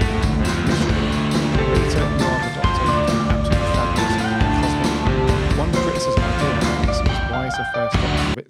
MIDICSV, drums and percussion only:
0, 0, Header, 1, 2, 480
1, 0, Start_track
1, 0, Tempo, 441176
1, 966, Time_signature, 4, 2, 24, 8
1, 9078, End_track
2, 0, Start_track
2, 0, Title_t, "Drums"
2, 10, Note_on_c, 9, 54, 77
2, 12, Note_on_c, 9, 36, 116
2, 13, Note_on_c, 9, 46, 60
2, 118, Note_off_c, 9, 54, 0
2, 120, Note_off_c, 9, 36, 0
2, 121, Note_off_c, 9, 46, 0
2, 244, Note_on_c, 9, 54, 76
2, 255, Note_on_c, 9, 36, 87
2, 353, Note_off_c, 9, 54, 0
2, 364, Note_off_c, 9, 36, 0
2, 487, Note_on_c, 9, 54, 100
2, 511, Note_on_c, 9, 38, 61
2, 596, Note_off_c, 9, 54, 0
2, 620, Note_off_c, 9, 38, 0
2, 724, Note_on_c, 9, 54, 75
2, 753, Note_on_c, 9, 38, 93
2, 833, Note_off_c, 9, 54, 0
2, 861, Note_off_c, 9, 38, 0
2, 875, Note_on_c, 9, 38, 91
2, 972, Note_on_c, 9, 36, 110
2, 975, Note_on_c, 9, 46, 61
2, 975, Note_on_c, 9, 49, 96
2, 978, Note_on_c, 9, 54, 29
2, 984, Note_off_c, 9, 38, 0
2, 1080, Note_off_c, 9, 36, 0
2, 1083, Note_off_c, 9, 46, 0
2, 1083, Note_off_c, 9, 49, 0
2, 1086, Note_off_c, 9, 54, 0
2, 1221, Note_on_c, 9, 54, 68
2, 1330, Note_off_c, 9, 54, 0
2, 1428, Note_on_c, 9, 54, 93
2, 1454, Note_on_c, 9, 46, 59
2, 1463, Note_on_c, 9, 38, 111
2, 1537, Note_off_c, 9, 54, 0
2, 1563, Note_off_c, 9, 46, 0
2, 1571, Note_off_c, 9, 38, 0
2, 1683, Note_on_c, 9, 36, 86
2, 1792, Note_off_c, 9, 36, 0
2, 1900, Note_on_c, 9, 54, 77
2, 1914, Note_on_c, 9, 46, 60
2, 1919, Note_on_c, 9, 36, 116
2, 2009, Note_off_c, 9, 54, 0
2, 2023, Note_off_c, 9, 46, 0
2, 2028, Note_off_c, 9, 36, 0
2, 2128, Note_on_c, 9, 54, 70
2, 2157, Note_on_c, 9, 36, 91
2, 2237, Note_off_c, 9, 54, 0
2, 2266, Note_off_c, 9, 36, 0
2, 2380, Note_on_c, 9, 54, 93
2, 2396, Note_on_c, 9, 46, 63
2, 2404, Note_on_c, 9, 38, 104
2, 2489, Note_off_c, 9, 54, 0
2, 2504, Note_off_c, 9, 46, 0
2, 2513, Note_off_c, 9, 38, 0
2, 2642, Note_on_c, 9, 54, 67
2, 2751, Note_off_c, 9, 54, 0
2, 2865, Note_on_c, 9, 46, 59
2, 2872, Note_on_c, 9, 36, 107
2, 2900, Note_on_c, 9, 54, 27
2, 2974, Note_off_c, 9, 46, 0
2, 2981, Note_off_c, 9, 36, 0
2, 3008, Note_off_c, 9, 54, 0
2, 3110, Note_on_c, 9, 54, 67
2, 3219, Note_off_c, 9, 54, 0
2, 3343, Note_on_c, 9, 46, 58
2, 3345, Note_on_c, 9, 54, 90
2, 3352, Note_on_c, 9, 38, 113
2, 3452, Note_off_c, 9, 46, 0
2, 3454, Note_off_c, 9, 54, 0
2, 3461, Note_off_c, 9, 38, 0
2, 3594, Note_on_c, 9, 36, 84
2, 3703, Note_off_c, 9, 36, 0
2, 3832, Note_on_c, 9, 46, 63
2, 3834, Note_on_c, 9, 36, 115
2, 3836, Note_on_c, 9, 54, 75
2, 3941, Note_off_c, 9, 46, 0
2, 3942, Note_off_c, 9, 36, 0
2, 3945, Note_off_c, 9, 54, 0
2, 4072, Note_on_c, 9, 36, 94
2, 4073, Note_on_c, 9, 54, 75
2, 4181, Note_off_c, 9, 36, 0
2, 4182, Note_off_c, 9, 54, 0
2, 4307, Note_on_c, 9, 54, 98
2, 4315, Note_on_c, 9, 46, 59
2, 4324, Note_on_c, 9, 38, 116
2, 4416, Note_off_c, 9, 54, 0
2, 4424, Note_off_c, 9, 46, 0
2, 4433, Note_off_c, 9, 38, 0
2, 4551, Note_on_c, 9, 54, 76
2, 4660, Note_off_c, 9, 54, 0
2, 4790, Note_on_c, 9, 46, 60
2, 4796, Note_on_c, 9, 36, 108
2, 4806, Note_on_c, 9, 54, 32
2, 4899, Note_off_c, 9, 46, 0
2, 4904, Note_off_c, 9, 36, 0
2, 4915, Note_off_c, 9, 54, 0
2, 5034, Note_on_c, 9, 54, 75
2, 5143, Note_off_c, 9, 54, 0
2, 5261, Note_on_c, 9, 46, 63
2, 5264, Note_on_c, 9, 54, 104
2, 5270, Note_on_c, 9, 38, 108
2, 5370, Note_off_c, 9, 46, 0
2, 5372, Note_off_c, 9, 54, 0
2, 5378, Note_off_c, 9, 38, 0
2, 5513, Note_on_c, 9, 36, 87
2, 5622, Note_off_c, 9, 36, 0
2, 5735, Note_on_c, 9, 46, 68
2, 5756, Note_on_c, 9, 36, 116
2, 5757, Note_on_c, 9, 54, 81
2, 5844, Note_off_c, 9, 46, 0
2, 5865, Note_off_c, 9, 36, 0
2, 5866, Note_off_c, 9, 54, 0
2, 5987, Note_on_c, 9, 54, 75
2, 5993, Note_on_c, 9, 36, 94
2, 6096, Note_off_c, 9, 54, 0
2, 6102, Note_off_c, 9, 36, 0
2, 6231, Note_on_c, 9, 46, 63
2, 6237, Note_on_c, 9, 54, 95
2, 6240, Note_on_c, 9, 38, 109
2, 6340, Note_off_c, 9, 46, 0
2, 6346, Note_off_c, 9, 54, 0
2, 6348, Note_off_c, 9, 38, 0
2, 6475, Note_on_c, 9, 54, 75
2, 6584, Note_off_c, 9, 54, 0
2, 6711, Note_on_c, 9, 46, 62
2, 6714, Note_on_c, 9, 36, 114
2, 6718, Note_on_c, 9, 54, 29
2, 6820, Note_off_c, 9, 46, 0
2, 6823, Note_off_c, 9, 36, 0
2, 6826, Note_off_c, 9, 54, 0
2, 6947, Note_on_c, 9, 54, 70
2, 7055, Note_off_c, 9, 54, 0
2, 7192, Note_on_c, 9, 46, 55
2, 7194, Note_on_c, 9, 54, 97
2, 7200, Note_on_c, 9, 38, 113
2, 7300, Note_off_c, 9, 46, 0
2, 7303, Note_off_c, 9, 54, 0
2, 7309, Note_off_c, 9, 38, 0
2, 7437, Note_on_c, 9, 36, 88
2, 7440, Note_on_c, 9, 54, 29
2, 7546, Note_off_c, 9, 36, 0
2, 7549, Note_off_c, 9, 54, 0
2, 7678, Note_on_c, 9, 49, 107
2, 7680, Note_on_c, 9, 36, 111
2, 7787, Note_off_c, 9, 49, 0
2, 7789, Note_off_c, 9, 36, 0
2, 8640, Note_on_c, 9, 49, 127
2, 8644, Note_on_c, 9, 36, 115
2, 8651, Note_on_c, 9, 54, 28
2, 8749, Note_off_c, 9, 49, 0
2, 8752, Note_off_c, 9, 36, 0
2, 8759, Note_off_c, 9, 54, 0
2, 8890, Note_on_c, 9, 46, 63
2, 8890, Note_on_c, 9, 54, 66
2, 8999, Note_off_c, 9, 46, 0
2, 8999, Note_off_c, 9, 54, 0
2, 9078, End_track
0, 0, End_of_file